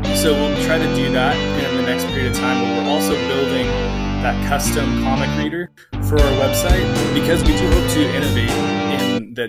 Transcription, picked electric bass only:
X:1
M:4/4
L:1/8
Q:"Swing" 1/4=78
K:Gmix
V:1 name="Picked electric bass" clef=bass
G,,, F,,,2 G,,, F,, G,,, G,,2 | F,, G,,,3 _B,,, D,, z G,,, | G,,, F,,,2 G,,, F,, G,,, G,,2 |]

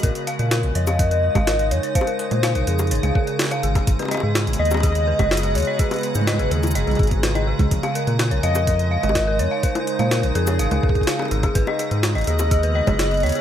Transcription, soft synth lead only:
X:1
M:4/4
L:1/8
Q:1/4=125
K:Bbphr
V:1 name="Soft synth lead"
z3 e4 d | =c3 A4 z | z3 e4 d | c3 A4 z |
z3 e4 d | =c3 A4 z | z3 e4 d |]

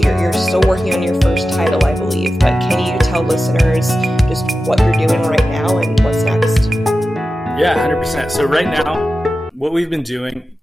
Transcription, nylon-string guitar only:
X:1
M:4/4
L:1/8
Q:1/4=101
K:E
V:1 name="Nylon-string guitar"
[F,,F] [A,CF]2 C F, F3 | [B,,F] [B,DF]2 D F, F3 | [A,,A] [CEA]2 E A,4 | [E,F] B, [B,EF]2 E [B,EF] F2 |]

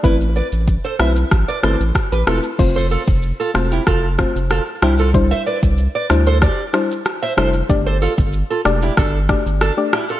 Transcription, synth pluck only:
X:1
M:4/4
L:1/16
Q:1/4=94
K:C
V:1 name="Synth pluck"
[A,CEB]6 [A,CEB]2 z2 [A,CEB] z3 [A,CEB] z | [A,CFc]6 [A,CFc]2 z2 [A,CFc] z3 [G,DEc] z | [G,DEc]6 [G,DEc]2 z2 [G,DEc] z3 [G,DEc] z | [A,DGd]6 [A,DGd]2 z2 [A,DGd] z2 [A,DGd] z2 |]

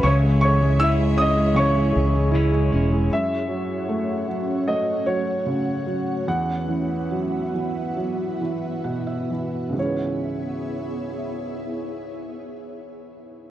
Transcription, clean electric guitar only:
X:1
M:4/4
L:1/8
Q:1/4=73
K:C#m
V:1 name="Clean electric guitar" clef=bass
[C,E,G,CE]2 [C,E,G,CE] [G,CE] [E,G,CE]2 [C,E,G,CE] [G,CE] | z8 | z8 | z8 |]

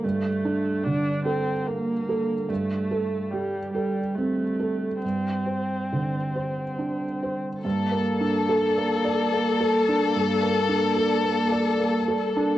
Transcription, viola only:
X:1
M:3/4
L:1/16
Q:1/4=72
K:Gm
V:1 name="Viola"
A,4 D2 C2 B,4 | A,4 G,2 G,2 A,4 | C8- C3 z | B,12- |
B,12 |]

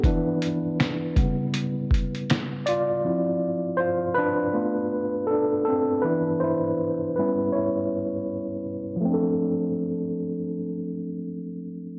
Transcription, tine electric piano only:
X:1
M:4/4
L:1/8
Q:"Swing 16ths" 1/4=80
K:Ddor
V:1 name="Tine electric piano"
[EB]6 z [Fd]- | [Fd]2 [Fc] [DB]3 [DA] [CA] | [EB] [Ec]2 [EB] [E^c]3 z | [F,A,CDA]8 |]
V:2 name="Tine electric piano"
[E,B,D]3 [^C,G,B,]4- [C,G,B,] | [F,CE]4 [A,B,F] z3 | [E,B,D] z2 [G,B,^C] z4 | z8 |]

